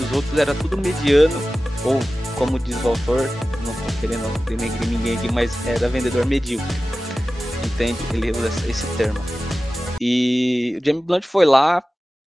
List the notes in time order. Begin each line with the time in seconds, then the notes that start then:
0.02 A1 E3 A3 C#4 A4 E5, closed hi-hat, shaker
0.13 kick, snare, closed hi-hat, shaker
0.26 shaker
0.37 open hi-hat, shaker
0.49 A1 E3 A3 C#4 A4 B4, closed hi-hat, shaker
0.60 kick, closed hi-hat, shaker
0.72 cross-stick, closed hi-hat, shaker
0.84 A1 E3 A3 C#4 A4 F#5, open hi-hat, shaker
0.95 closed hi-hat, shaker
1.07 kick, snare, closed hi-hat, shaker
1.19 A1 E3 A3 C#4 A4 E5, shaker
1.31 open hi-hat, shaker
1.42 closed hi-hat, shaker
1.54 A1 E3 A3 C#4 A4 C#5, kick, closed hi-hat, shaker
1.66 cross-stick, closed hi-hat, shaker
1.78 open hi-hat, shaker
1.89 A1 E3 A3 C#4 A4 E5, closed hi-hat, shaker
2.01 kick, snare, closed hi-hat, shaker
2.13 shaker
2.24 open hi-hat, shaker
2.36 A1 E3 A3 C#4 A4 B4, closed hi-hat, shaker
2.48 kick, closed hi-hat, shaker
2.60 closed hi-hat, shaker
2.71 A1 E3 A3 C#4 A4 F#5, open hi-hat, shaker
2.83 closed hi-hat, shaker
2.95 kick, snare, closed hi-hat, shaker
3.06 A1 E3 A3 C#4 A4 E5, shaker
3.18 open hi-hat, shaker
3.30 closed hi-hat, shaker
3.42 F#1 F#3 A3 C#4 A4 C#5, kick, closed hi-hat, shaker
3.53 cross-stick, closed hi-hat, shaker
3.65 open hi-hat, shaker
3.77 F#1 F#3 A3 C#4 A4 E5, closed hi-hat, shaker
3.88 kick, snare, closed hi-hat, shaker
4.01 shaker
4.12 open hi-hat, shaker
4.24 F#1 F#3 A3 C#4 A4 B4, closed hi-hat, shaker
4.35 kick, closed hi-hat, shaker
4.47 cross-stick, closed hi-hat, shaker
4.59 F#1 F#3 A3 C#4 A4 F#5, open hi-hat, shaker
4.71 closed hi-hat, shaker
4.82 kick, snare, closed hi-hat, shaker
4.94 F#1 F#3 A3 C#4 A4 E5, shaker
5.06 open hi-hat, shaker
5.18 closed hi-hat, shaker
5.29 F#3 A3 C#4 A4 C#5, kick, closed hi-hat, shaker
5.41 cross-stick, closed hi-hat, shaker
5.53 open hi-hat, shaker
5.64 F#1 F#3 A3 C#4 A4 E5, closed hi-hat, shaker
5.76 kick, snare, closed hi-hat, shaker
5.88 shaker
5.99 open hi-hat, shaker
6.11 F#1 F#3 A3 C#4 A4 B4, closed hi-hat, shaker
6.23 kick, closed hi-hat, shaker
6.35 closed hi-hat, shaker
6.46 open hi-hat, shaker
6.58 F#1 F#3 A3 C#4 A4 F#5, closed hi-hat, shaker
6.70 kick, snare, closed hi-hat, shaker
6.81 F#2 F#3 A3 C#4 A4 E5, shaker
6.93 cross-stick, open hi-hat, shaker
7.05 closed hi-hat, shaker
7.16 E1 E3 G#3 B3 G#4 B4, kick, closed hi-hat, ride, shaker
7.28 cross-stick, closed hi-hat, shaker
7.40 open hi-hat, ride, shaker
7.52 E1 E3 G#3 B3 G#4 C#5, closed hi-hat, shaker
7.63 kick, snare, closed hi-hat, ride, shaker
7.76 shaker
7.87 open hi-hat, ride, shaker
7.99 E1 E3 G#3 B3 G#4 B4, closed hi-hat, shaker
8.10 kick, closed hi-hat, ride, shaker
8.22 cross-stick, closed hi-hat, shaker
8.34 E1 E3 G#3 B3 G#4 D5, open hi-hat, ride, shaker
8.46 closed hi-hat, shaker
8.57 kick, snare, closed hi-hat, ride, shaker
8.69 E1 E3 G#3 B3 G#4 C#5, shaker
8.81 open hi-hat, ride, shaker
8.92 closed hi-hat, shaker
9.04 E1 E3 G#3 B3 G#4 B4, kick, closed hi-hat, ride, shaker
9.16 cross-stick, closed hi-hat, shaker
9.28 open hi-hat, ride, shaker
9.39 E1 E3 G#3 B3 G#4 C#5, closed hi-hat, shaker
9.51 kick, snare, closed hi-hat, ride, shaker
9.63 shaker
9.74 open hi-hat, ride, shaker
9.86 E1 E3 G#3 B3 G#4 B4, closed hi-hat, shaker